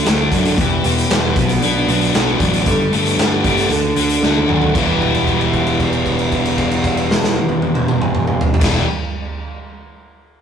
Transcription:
Already playing: D3 A3 D4 F#4 A4
0.03 D2 D3 A3 D4 F#4, snare, closed hi-hat
0.16 A3 D4 F#4
0.32 F#2 F#3 D4, kick, closed hi-hat
0.43 A3 D4 F#4, closed hi-hat
0.56 E1 E2 B2 E3 G3 B3 E4 G4 B4, kick, closed hi-hat
0.82 E1 E3 G3 B3 G4, closed hi-hat
0.98 closed hi-hat
1.08 E1 E2 B2 E3 G3 B3 G4, snare, closed hi-hat
1.34 B1 B2 F#3 B3 C4 D4 D#4 F#4 G4 C5, kick, closed hi-hat
1.48 B3 D4 F#4, snare, closed hi-hat
1.53 B3 D4 F#4 B4
1.61 B1 B3 D4, closed hi-hat
1.74 B3 D4 F#4
1.87 B1 F#3 B3 D4 F#4, closed hi-hat
2.01 closed hi-hat
2.13 B1 B2 F#3 B3 D4 F#4, snare, closed hi-hat
2.25 B3 D4 F#4
2.40 A1 F#3 D4, kick, closed hi-hat
2.52 B3 D4 F#4, closed hi-hat
2.65 G1 G3 B3 D4 G4 A4, kick, closed hi-hat
2.91 G1 G3 A3 B3 D4 A4, closed hi-hat
3.06 closed hi-hat
3.17 G1 G3 A3 B3 D4 A4, snare, closed hi-hat
3.43 G1 G3 B3 D4 G4 A4, kick, closed hi-hat
3.57 B3 D4 A4, snare, closed hi-hat
3.69 D2 D3 A3 D4 F#4 A4, closed hi-hat
3.83 D4 F#4 A4
3.96 D2 D3 D4 F#4, closed hi-hat
4.00 A4
4.09 closed hi-hat
4.22 D2 D3 A3 D4 F#4 A4, snare
4.36 D4 F#4 A4, high tom
4.48 D#2 F#3 F#4, mid tom
4.62 D4 F#4 A4, floor tom
4.70 E2
4.75 E1 E2 B2 E3 G3 B3 E4 G4 B4, kick, crash
4.82 G3 E4
4.89 G4
5.01 kick, crash
5.15 crash
5.28 kick, crash
5.41 crash
5.54 kick, crash
5.67 crash
5.80 kick, crash
5.93 crash
6.06 kick, crash
6.19 crash
6.32 kick, crash
6.45 crash
6.58 kick, crash
6.71 crash
6.84 kick, crash
6.97 crash
7.11 snare
7.24 snare
7.36 high tom
7.49 high tom
7.62 high tom
7.75 mid tom
7.88 mid tom
8.02 mid tom
8.15 mid tom
8.27 mid tom
8.41 floor tom
8.54 E2, floor tom
8.60 E1 E2 B2 G3 B3 E4 G4 B4, kick, snare, crash
8.64 E3 E4
8.68 G3 E4
8.75 G4

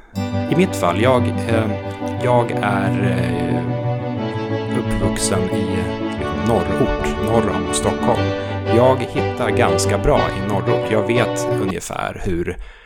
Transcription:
0.15 G2 B3 D4 G4, triangle
0.31 G2 B3 D4 G4
0.48 G2 B3 D4 G4
0.65 G2 B3 D4 G4
0.82 G2 B3 D4 G4
0.99 G2 B3 D4 G4
1.16 G2 B3 D4 G4
1.33 G2 B3 D4 G4
1.50 G2 B3 D4 G4
1.67 G2 B3 D4 G4
1.84 G2 B3 D4 G4
2.00 G2 B3 D4 G4
2.17 B2 B3 D4 F#4
2.35 B2 B3 D4 F#4
2.51 B2 B3 D4 F#4
2.67 B2 B3 D4 F#4
2.84 B2 B3 D4 F#4
3.01 B2 B3 D4 F#4
3.16 B2 B3 D4 F#4
3.34 B2 B3 D4 F#4
3.50 B2 B3 D4 F#4
3.67 B2 B3 D4 F#4
3.82 B2 B3 D4 F#4
4.00 B2 B3 D4 F#4
4.17 A2 C#4 E4 A4
4.33 A2 C#4 E4 A4
4.49 A2 C#4 E4 A4
4.67 A2 C#4 E4 A4
4.84 A2 C#4 E4 A4
5.01 A2 C#4 E4 A4
5.17 A2 C#4 E4 A4
5.33 A2 C#4 E4 A4
5.50 A2 C#4 E4 A4
5.67 A2 C#4 E4 A4
5.83 A2 C#4 E4 A4
6.00 A2 C#4 E4 A4
6.18 D2 D4 F#4 A4
6.33 D2 D4 F#4 A4
6.49 D2 A3 D4 F#4 A4
6.67 D2 D4 F#4 A4
6.83 D2 D4 F#4 A4
6.98 D2 A3 D4 F#4 A4
7.15 D2 D4 F#4 A4
7.32 D2 D4 F#4 A4
7.47 D2 A3 D4 F#4 A4
7.65 D2 D4 F#4 A4
7.82 D2 D4 F#4 A4
7.98 D2 A3 D4 F#4 A4
8.14 G2 B3 D4 G4 B4
8.48 G2 D4 G4
8.66 G2 D4 G4 B4
8.81 G2 B3 D4
9.15 G2 D4 G4 B4
9.50 G2 D4 G4
9.65 G2 D4 G4 B4
9.83 G2 B3 D4
10.16 B2 D4 F#4 B4
10.49 B2 D4 F#4
10.66 B2 D4 F#4 B4
10.82 B2 B3 D4
11.16 B2 D4 F#4 B4
11.49 B2 D4 F#4
11.66 D4 F#4 B4

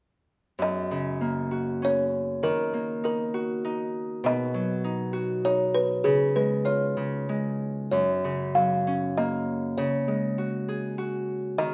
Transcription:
0.59 F#2 D#5
0.91 C#3
1.21 A#3
1.51 F#4
1.82 C#4 C#5
2.43 D#3 A#4
2.74 A#3
3.04 D#4 A#4
3.34 F#4
3.65 D#4
4.24 B2 D#5
4.54 F#3
4.84 D#4
5.13 F#4
5.45 D#4 C#5
5.75 B4
6.04 C#3 G#4
6.36 G#3 B4
6.65 F4 C#5
6.97 C#3
7.29 G#3
7.92 F#2 C#5
8.24 C#3
8.55 F#3 F5
8.87 C#4
9.18 A#3 D#5
9.78 C#3 C#5
10.08 G#3
10.38 F#4
10.68 G#4
10.98 F#4
11.58 D#3 D#5

